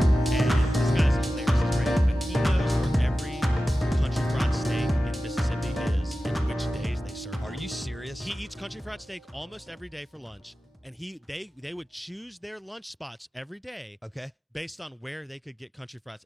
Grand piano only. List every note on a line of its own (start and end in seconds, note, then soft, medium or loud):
0.00 0.23 A#2 medium
0.00 0.23 C4 medium
0.00 0.23 D#4 medium
0.00 0.23 G4 medium
0.00 0.23 D#5 medium
0.40 0.55 A#2 medium
0.40 0.55 C4 medium
0.40 0.55 D#4 medium
0.40 0.55 G4 medium
0.40 0.55 D#5 medium
0.75 0.92 A#2 medium
0.75 0.92 C4 medium
0.75 0.92 D#4 medium
0.75 0.92 G4 medium
0.75 0.92 D#5 medium
0.99 1.17 A#2 medium
0.99 1.17 C4 medium
0.99 1.17 F4 medium
0.99 1.17 A#4 medium
0.99 1.17 D5 loud
1.48 1.74 A#2 medium
1.48 1.74 C4 medium
1.48 1.74 F4 medium
1.48 1.74 A#4 medium
1.48 1.74 D5 loud
1.86 1.95 C4 medium
1.86 1.95 F4 medium
1.86 1.95 A#4 medium
1.86 1.95 D5 loud
2.35 2.50 A#2 medium
2.35 2.50 A#3 medium
2.35 2.50 D#4 medium
2.35 2.50 G4 medium
2.35 2.50 D5 loud
2.59 2.75 A#2 loud
2.59 2.75 A#3 medium
2.59 2.75 D#4 medium
2.59 2.75 G4 medium
2.59 2.75 D5 loud
2.94 3.12 A#2 medium
2.94 3.12 C4 medium
2.94 3.12 F4 medium
2.94 3.12 A4 medium
2.94 3.12 D#5 medium
3.43 3.60 A#2 medium
3.43 3.60 C4 medium
3.43 3.60 F4 medium
3.43 3.60 A4 medium
3.43 3.60 G5 medium
3.81 4.14 A#2 medium
3.81 4.14 C4 medium
3.81 4.14 D#4 medium
3.81 4.14 G4 medium
3.81 4.14 D#5 medium
4.16 4.38 A#2 medium
4.16 4.38 C4 medium
4.16 4.38 D#4 medium
4.16 4.38 G4 medium
4.16 4.38 D#5 medium
4.41 4.58 A#2 medium
4.41 4.58 C4 medium
4.41 4.58 D#4 medium
4.41 4.58 G4 medium
4.41 4.58 D5 medium
4.65 4.86 A#2 medium
4.65 4.86 C4 medium
4.65 4.86 D#4 medium
4.65 4.86 G4 medium
4.65 4.86 D5 medium
4.89 5.07 A#2 medium
4.89 5.07 C4 medium
4.89 5.07 F4 medium
4.89 5.07 A#4 medium
4.89 5.07 D5 loud
5.38 5.65 A#2 medium
5.38 5.65 C4 medium
5.38 5.65 F4 medium
5.38 5.65 A#4 medium
5.38 5.65 D5 medium
5.76 5.86 C4 medium
5.76 5.86 F4 medium
5.76 5.86 A#4 medium
5.76 5.86 D5 loud
6.25 6.40 A#2 medium
6.25 6.40 A#3 medium
6.25 6.40 D#4 medium
6.25 6.40 G4 medium
6.25 6.40 D5 loud
6.49 6.65 A#2 loud
6.49 6.65 A#3 medium
6.49 6.65 D#4 medium
6.49 6.65 G4 medium
6.49 6.65 D5 loud
6.85 7.02 A#2 medium
6.85 7.02 C4 medium
6.85 7.02 F4 medium
6.85 7.02 A4 medium
6.85 7.02 D#5 medium
7.33 7.51 A#2 medium
7.33 7.51 C4 medium
7.33 7.51 F4 medium
7.33 7.51 A4 medium
7.33 7.51 G5 medium
7.71 8.04 A#2 medium
7.71 8.04 C4 medium
7.71 8.04 D#4 medium
7.71 8.04 G4 medium
7.71 8.04 D#5 medium
8.20 8.36 A#2 medium
8.20 8.36 C4 medium
8.20 8.36 D#4 medium
8.20 8.36 G4 medium
8.20 8.36 D#5 medium
8.55 8.73 A#2 medium
8.55 8.73 C4 medium
8.55 8.73 D#4 medium
8.55 8.73 G4 medium
8.55 8.73 D#5 medium
8.80 8.97 A#2 medium
8.80 8.97 C4 medium
8.80 8.97 F4 medium
8.80 8.97 A#4 medium
8.80 8.97 D5 loud
9.28 9.55 A#2 medium
9.28 9.55 C4 medium
9.28 9.55 F4 medium
9.28 9.55 A#4 medium
9.28 9.55 D5 medium
9.66 9.76 C4 medium
9.66 9.76 F4 medium
9.66 9.76 A#4 medium
9.66 9.76 D5 medium
10.15 10.31 A#2 medium
10.15 10.31 A#3 medium
10.15 10.31 D#4 medium
10.15 10.31 G4 medium
10.15 10.31 D5 medium
10.40 10.55 A#2 loud
10.40 10.55 A#3 medium
10.40 10.55 D#4 medium
10.40 10.55 G4 medium
10.40 10.55 D5 loud
10.75 10.92 A#2 medium
10.75 10.92 C4 medium
10.75 10.92 F4 medium
10.75 10.92 A4 medium
10.75 10.92 D#5 medium
11.24 11.41 A#2 medium
11.24 11.41 C4 medium
11.24 11.41 F4 medium
11.24 11.41 A4 medium
11.24 11.41 G5 medium
11.62 11.94 A#2 medium
11.62 11.94 C4 medium
11.62 11.94 D#4 medium
11.62 11.94 G4 medium
11.62 11.94 D#5 medium
11.97 12.18 A#2 medium
11.97 12.19 C4 medium
11.97 12.19 D#4 medium
11.97 12.19 G4 medium
11.97 12.19 D#5 medium
12.21 12.38 A#2 medium
12.21 12.39 D#4 medium
12.21 12.39 D5 loud
12.45 12.67 A#2 medium
12.45 12.67 C4 medium
12.45 12.67 D#4 medium
12.45 12.67 G4 medium
12.45 12.67 D5 medium